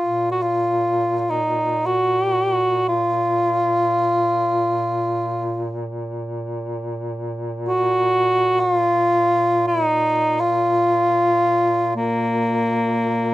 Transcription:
0.00 13.34 A#2 soft
0.00 0.31 F4 medium
0.32 0.44 F#4 soft
0.42 1.19 F4 medium
1.19 1.31 F4 soft
1.30 1.88 D#4 medium
1.86 2.87 F#4 medium
2.89 5.82 F4 medium
7.68 8.60 F#4 medium
8.60 8.72 F#4 medium
8.72 9.67 F4 medium
9.67 9.84 E4 medium
9.84 10.41 D#4 medium
10.40 11.96 F4 medium
11.96 13.34 A#3 medium

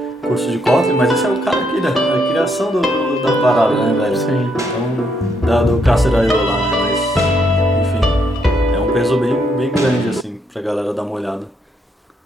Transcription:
0.23 0.49 B3 medium
0.23 0.49 D4 medium
0.23 0.49 A4 medium
0.67 0.92 C4 medium
0.67 0.93 E4 medium
0.67 0.92 G4 loud
0.67 1.11 A4 medium
1.10 1.36 C4 medium
1.10 1.36 E4 medium
1.10 1.36 G4 medium
1.10 1.22 B4 loud
1.53 1.79 C4 medium
1.53 1.79 E4 medium
1.53 1.79 G4 medium
1.53 1.93 C5 loud
1.95 2.21 C4 medium
1.95 2.21 E4 medium
1.95 2.22 G4 medium
1.95 2.83 D5 loud
2.40 2.66 E4 medium
2.40 2.65 G4 medium
2.83 3.09 C4 medium
2.83 3.09 E4 medium
2.83 3.09 G4 medium
2.83 3.23 C5 loud
3.25 3.51 D3 medium
3.25 3.51 B3 medium
3.25 3.51 D4 medium
3.25 3.52 G4 loud
3.25 4.96 B4 medium
3.69 3.95 D3 medium
3.69 3.95 B3 medium
3.69 3.95 D4 medium
3.69 3.95 G4 medium
4.12 4.38 D3 medium
4.12 4.38 B3 medium
4.12 4.38 D4 medium
4.12 4.39 G4 medium
4.55 4.82 A#3 medium
4.55 4.82 E4 medium
4.55 4.82 F#4 medium
4.55 snare medium
4.98 5.25 A#3 medium
4.98 5.25 E4 medium
4.98 5.25 F#4 medium
5.21 mid tom medium
5.42 5.69 A#3 medium
5.42 5.69 E4 medium
5.42 5.69 F#4 medium
5.42 mid tom medium
5.64 floor tom medium
5.85 7.12 B1 loud
5.85 6.12 B3 medium
5.85 6.12 D4 medium
5.85 6.12 A4 loud
5.85 8.41 B5 loud
5.85 kick loud
5.85 ride medium
6.28 6.55 B3 medium
6.28 6.55 D4 medium
6.28 6.55 A4 medium
6.28 6.73 E5 loud
6.28 ride soft
6.71 6.98 B3 medium
6.71 6.98 D4 medium
6.71 6.98 A4 medium
6.71 7.16 D5 loud
6.71 ride soft
7.15 8.41 F#1 medium
7.15 7.41 B3 medium
7.15 7.42 D4 medium
7.15 7.42 A4 medium
7.15 7.99 E5 medium
7.15 snare loud
7.58 7.84 B3 medium
7.58 7.84 D4 medium
7.58 7.84 A4 medium
7.58 ride soft
8.02 8.28 B3 medium
8.02 8.28 D4 medium
8.02 8.28 A4 medium
8.02 8.15 D5 medium
8.02 kick medium
8.02 ride soft
8.44 8.71 D4 loud
8.44 8.71 E4 medium
8.44 8.71 G#4 loud
8.44 10.13 B4 medium
8.44 kick loud
8.44 ride medium
8.88 9.14 D4 medium
8.88 9.14 E4 medium
8.88 9.15 G#4 medium
8.88 ride soft
9.31 9.57 D4 medium
9.31 9.57 E4 medium
9.31 9.57 G#4 medium
9.31 ride soft
9.73 10.00 D4 medium
9.73 10.00 E4 medium
9.73 10.00 G#4 medium
9.73 snare loud
9.73 ride medium
10.16 10.21 E4 medium
10.16 10.21 G#4 medium
10.16 ride soft

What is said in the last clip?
curso de Kotlin, mas esse é o cara aqui da a criação do, do- da parada, né, velho? Sim. Então, da, do Caster.io lá, né? Mas, enfim, é um peso bem, bem grande, assim, pra galera dar uma olhada.